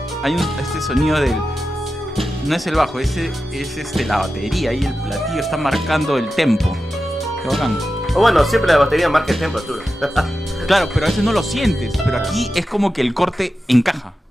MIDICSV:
0, 0, Header, 1, 5, 480
1, 0, Start_track
1, 0, Tempo, 593648
1, 1024, Time_signature, 12, 3, 24, 8
1, 10176, End_track
2, 0, Start_track
2, 0, Title_t, "Clean electric guitar"
2, 0, Program_c, 0, 27
2, 89, Note_on_c, 0, 70, 71
2, 323, Note_off_c, 0, 70, 0
2, 333, Note_on_c, 0, 68, 71
2, 562, Note_off_c, 0, 68, 0
2, 572, Note_on_c, 0, 68, 73
2, 805, Note_off_c, 0, 68, 0
2, 813, Note_on_c, 0, 70, 69
2, 1045, Note_off_c, 0, 70, 0
2, 1052, Note_on_c, 0, 68, 66
2, 1683, Note_off_c, 0, 68, 0
2, 1683, Note_on_c, 0, 66, 66
2, 1966, Note_off_c, 0, 66, 0
2, 3929, Note_on_c, 0, 79, 83
2, 4163, Note_off_c, 0, 79, 0
2, 4171, Note_on_c, 0, 76, 67
2, 4543, Note_off_c, 0, 76, 0
2, 4543, Note_on_c, 0, 74, 67
2, 4638, Note_off_c, 0, 74, 0
2, 4641, Note_on_c, 0, 71, 72
2, 4879, Note_off_c, 0, 71, 0
2, 4886, Note_on_c, 0, 73, 66
2, 5362, Note_off_c, 0, 73, 0
2, 5366, Note_on_c, 0, 71, 66
2, 5427, Note_off_c, 0, 71, 0
2, 5605, Note_on_c, 0, 73, 67
2, 5841, Note_off_c, 0, 73, 0
2, 5849, Note_on_c, 0, 70, 64
2, 6082, Note_off_c, 0, 70, 0
2, 6085, Note_on_c, 0, 69, 58
2, 6321, Note_off_c, 0, 69, 0
2, 6324, Note_on_c, 0, 71, 72
2, 6808, Note_off_c, 0, 71, 0
2, 6812, Note_on_c, 0, 73, 69
2, 7184, Note_off_c, 0, 73, 0
2, 7184, Note_on_c, 0, 71, 69
2, 7305, Note_off_c, 0, 71, 0
2, 9698, Note_on_c, 0, 76, 98
2, 9927, Note_off_c, 0, 76, 0
2, 9934, Note_on_c, 0, 74, 75
2, 10176, Note_off_c, 0, 74, 0
2, 10176, End_track
3, 0, Start_track
3, 0, Title_t, "Tonewheel organ"
3, 0, Program_c, 1, 16
3, 0, Note_on_c, 1, 62, 55
3, 0, Note_on_c, 1, 66, 59
3, 0, Note_on_c, 1, 68, 53
3, 998, Note_off_c, 1, 68, 0
3, 999, Note_off_c, 1, 62, 0
3, 999, Note_off_c, 1, 66, 0
3, 1029, Note_on_c, 1, 68, 51
3, 1031, Note_on_c, 1, 66, 55
3, 1033, Note_on_c, 1, 62, 53
3, 3878, Note_off_c, 1, 68, 0
3, 3879, Note_off_c, 1, 66, 0
3, 3880, Note_off_c, 1, 62, 0
3, 3905, Note_on_c, 1, 71, 52
3, 3906, Note_on_c, 1, 61, 56
3, 3906, Note_on_c, 1, 67, 50
3, 6755, Note_off_c, 1, 71, 0
3, 6756, Note_off_c, 1, 61, 0
3, 6756, Note_off_c, 1, 67, 0
3, 6786, Note_on_c, 1, 67, 61
3, 6790, Note_on_c, 1, 71, 61
3, 6791, Note_on_c, 1, 61, 60
3, 9636, Note_off_c, 1, 67, 0
3, 9638, Note_off_c, 1, 61, 0
3, 9638, Note_off_c, 1, 71, 0
3, 9661, Note_on_c, 1, 63, 50
3, 9661, Note_on_c, 1, 69, 50
3, 9662, Note_on_c, 1, 67, 55
3, 9895, Note_on_c, 1, 68, 57
3, 9901, Note_on_c, 1, 62, 60
3, 9902, Note_off_c, 1, 63, 0
3, 9902, Note_off_c, 1, 69, 0
3, 9903, Note_off_c, 1, 67, 0
3, 9904, Note_on_c, 1, 66, 60
3, 10176, Note_off_c, 1, 62, 0
3, 10176, Note_off_c, 1, 66, 0
3, 10176, Note_off_c, 1, 68, 0
3, 10176, End_track
4, 0, Start_track
4, 0, Title_t, "Fingered electric bass"
4, 0, Program_c, 2, 33
4, 0, Note_on_c, 2, 35, 68
4, 270, Note_off_c, 2, 35, 0
4, 303, Note_on_c, 2, 28, 69
4, 751, Note_off_c, 2, 28, 0
4, 784, Note_on_c, 2, 28, 72
4, 1005, Note_off_c, 2, 28, 0
4, 1024, Note_on_c, 2, 28, 77
4, 1711, Note_off_c, 2, 28, 0
4, 1751, Note_on_c, 2, 35, 71
4, 1969, Note_off_c, 2, 35, 0
4, 2461, Note_on_c, 2, 35, 66
4, 3150, Note_off_c, 2, 35, 0
4, 3183, Note_on_c, 2, 28, 72
4, 3631, Note_off_c, 2, 28, 0
4, 3656, Note_on_c, 2, 32, 62
4, 3881, Note_off_c, 2, 32, 0
4, 3897, Note_on_c, 2, 33, 78
4, 4588, Note_off_c, 2, 33, 0
4, 4625, Note_on_c, 2, 40, 72
4, 4845, Note_off_c, 2, 40, 0
4, 5340, Note_on_c, 2, 40, 76
4, 6029, Note_off_c, 2, 40, 0
4, 6066, Note_on_c, 2, 33, 69
4, 6512, Note_off_c, 2, 33, 0
4, 6543, Note_on_c, 2, 33, 72
4, 6764, Note_off_c, 2, 33, 0
4, 6785, Note_on_c, 2, 33, 82
4, 7472, Note_off_c, 2, 33, 0
4, 7502, Note_on_c, 2, 40, 71
4, 7724, Note_off_c, 2, 40, 0
4, 8217, Note_on_c, 2, 40, 65
4, 8908, Note_off_c, 2, 40, 0
4, 8949, Note_on_c, 2, 33, 74
4, 9394, Note_off_c, 2, 33, 0
4, 9416, Note_on_c, 2, 30, 73
4, 9640, Note_off_c, 2, 30, 0
4, 9659, Note_on_c, 2, 28, 82
4, 10176, Note_off_c, 2, 28, 0
4, 10176, End_track
5, 0, Start_track
5, 0, Title_t, "Drums"
5, 65, Note_on_c, 9, 42, 47
5, 146, Note_off_c, 9, 42, 0
5, 305, Note_on_c, 9, 42, 70
5, 327, Note_on_c, 9, 38, 88
5, 386, Note_off_c, 9, 42, 0
5, 408, Note_off_c, 9, 38, 0
5, 545, Note_on_c, 9, 42, 53
5, 626, Note_off_c, 9, 42, 0
5, 783, Note_on_c, 9, 36, 65
5, 785, Note_on_c, 9, 42, 51
5, 864, Note_off_c, 9, 36, 0
5, 866, Note_off_c, 9, 42, 0
5, 1022, Note_on_c, 9, 36, 81
5, 1024, Note_on_c, 9, 42, 56
5, 1103, Note_off_c, 9, 36, 0
5, 1105, Note_off_c, 9, 42, 0
5, 1266, Note_on_c, 9, 42, 52
5, 1347, Note_off_c, 9, 42, 0
5, 1504, Note_on_c, 9, 42, 45
5, 1585, Note_off_c, 9, 42, 0
5, 1741, Note_on_c, 9, 42, 58
5, 1763, Note_on_c, 9, 38, 78
5, 1822, Note_off_c, 9, 42, 0
5, 1844, Note_off_c, 9, 38, 0
5, 1980, Note_on_c, 9, 42, 41
5, 2061, Note_off_c, 9, 42, 0
5, 2218, Note_on_c, 9, 42, 51
5, 2220, Note_on_c, 9, 36, 64
5, 2299, Note_off_c, 9, 42, 0
5, 2301, Note_off_c, 9, 36, 0
5, 2459, Note_on_c, 9, 36, 84
5, 2459, Note_on_c, 9, 42, 66
5, 2480, Note_on_c, 9, 38, 23
5, 2539, Note_off_c, 9, 42, 0
5, 2540, Note_off_c, 9, 36, 0
5, 2561, Note_off_c, 9, 38, 0
5, 2699, Note_on_c, 9, 42, 50
5, 2780, Note_off_c, 9, 42, 0
5, 2940, Note_on_c, 9, 42, 51
5, 3021, Note_off_c, 9, 42, 0
5, 3176, Note_on_c, 9, 42, 63
5, 3197, Note_on_c, 9, 38, 90
5, 3256, Note_off_c, 9, 42, 0
5, 3278, Note_off_c, 9, 38, 0
5, 3416, Note_on_c, 9, 42, 53
5, 3496, Note_off_c, 9, 42, 0
5, 3655, Note_on_c, 9, 42, 50
5, 3657, Note_on_c, 9, 36, 57
5, 3736, Note_off_c, 9, 42, 0
5, 3738, Note_off_c, 9, 36, 0
5, 3895, Note_on_c, 9, 42, 61
5, 3897, Note_on_c, 9, 36, 90
5, 3976, Note_off_c, 9, 42, 0
5, 3978, Note_off_c, 9, 36, 0
5, 4136, Note_on_c, 9, 42, 51
5, 4217, Note_off_c, 9, 42, 0
5, 4380, Note_on_c, 9, 42, 45
5, 4460, Note_off_c, 9, 42, 0
5, 4617, Note_on_c, 9, 42, 58
5, 4638, Note_on_c, 9, 38, 85
5, 4697, Note_off_c, 9, 42, 0
5, 4719, Note_off_c, 9, 38, 0
5, 4859, Note_on_c, 9, 42, 46
5, 4940, Note_off_c, 9, 42, 0
5, 5101, Note_on_c, 9, 42, 46
5, 5182, Note_off_c, 9, 42, 0
5, 5338, Note_on_c, 9, 42, 61
5, 5339, Note_on_c, 9, 36, 87
5, 5419, Note_off_c, 9, 42, 0
5, 5420, Note_off_c, 9, 36, 0
5, 5583, Note_on_c, 9, 42, 43
5, 5664, Note_off_c, 9, 42, 0
5, 5823, Note_on_c, 9, 42, 45
5, 5904, Note_off_c, 9, 42, 0
5, 6063, Note_on_c, 9, 42, 66
5, 6084, Note_on_c, 9, 38, 87
5, 6144, Note_off_c, 9, 42, 0
5, 6165, Note_off_c, 9, 38, 0
5, 6303, Note_on_c, 9, 42, 54
5, 6384, Note_off_c, 9, 42, 0
5, 6541, Note_on_c, 9, 36, 67
5, 6543, Note_on_c, 9, 42, 53
5, 6622, Note_off_c, 9, 36, 0
5, 6624, Note_off_c, 9, 42, 0
5, 6782, Note_on_c, 9, 36, 85
5, 6782, Note_on_c, 9, 42, 67
5, 6863, Note_off_c, 9, 36, 0
5, 6863, Note_off_c, 9, 42, 0
5, 7020, Note_on_c, 9, 42, 52
5, 7101, Note_off_c, 9, 42, 0
5, 7263, Note_on_c, 9, 42, 49
5, 7344, Note_off_c, 9, 42, 0
5, 7500, Note_on_c, 9, 42, 71
5, 7522, Note_on_c, 9, 38, 90
5, 7581, Note_off_c, 9, 42, 0
5, 7603, Note_off_c, 9, 38, 0
5, 7738, Note_on_c, 9, 42, 52
5, 7818, Note_off_c, 9, 42, 0
5, 7976, Note_on_c, 9, 42, 49
5, 7978, Note_on_c, 9, 36, 63
5, 8057, Note_off_c, 9, 42, 0
5, 8059, Note_off_c, 9, 36, 0
5, 8217, Note_on_c, 9, 42, 61
5, 8219, Note_on_c, 9, 36, 75
5, 8297, Note_off_c, 9, 42, 0
5, 8299, Note_off_c, 9, 36, 0
5, 8460, Note_on_c, 9, 42, 46
5, 8541, Note_off_c, 9, 42, 0
5, 8697, Note_on_c, 9, 42, 49
5, 8778, Note_off_c, 9, 42, 0
5, 8938, Note_on_c, 9, 42, 68
5, 8959, Note_on_c, 9, 38, 92
5, 9018, Note_off_c, 9, 42, 0
5, 9040, Note_off_c, 9, 38, 0
5, 9179, Note_on_c, 9, 42, 51
5, 9260, Note_off_c, 9, 42, 0
5, 9416, Note_on_c, 9, 42, 48
5, 9418, Note_on_c, 9, 36, 61
5, 9496, Note_off_c, 9, 42, 0
5, 9499, Note_off_c, 9, 36, 0
5, 9654, Note_on_c, 9, 42, 68
5, 9657, Note_on_c, 9, 36, 87
5, 9735, Note_off_c, 9, 42, 0
5, 9738, Note_off_c, 9, 36, 0
5, 9897, Note_on_c, 9, 42, 48
5, 9977, Note_off_c, 9, 42, 0
5, 10138, Note_on_c, 9, 42, 49
5, 10176, Note_off_c, 9, 42, 0
5, 10176, End_track
0, 0, End_of_file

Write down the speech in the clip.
hay un, este sonido del. No es el bajo, ese es este, la batería y el platillo está marcando el tempo. Qué bacán. O bueno, siempre la batería marca el tempo, Arturo. Claro, pero a veces no lo sientes. Pero aquí es como que el corte encaja.